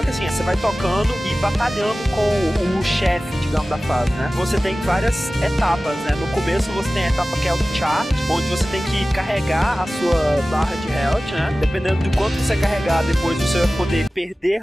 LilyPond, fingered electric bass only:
\new Staff \with { instrumentName = "Fingered electric bass" } { \clef bass \time 4/4 \key d \phrygian \tempo 4 = 119 f,,4. g,,8. r16 f,,4 r8 | f,,4. g,,8. r16 f,,4 f,,8 | c,4. bes,,8. r16 c,4 r8 | c,4. bes,,8. r16 c,4 r8 |
d,4. c,8. r16 d,4 r8 | d,4. c,8. r16 d,4 r8 | \key c \mixolydian c,8 c,4 d,8. r16 c,4 g,,8 | }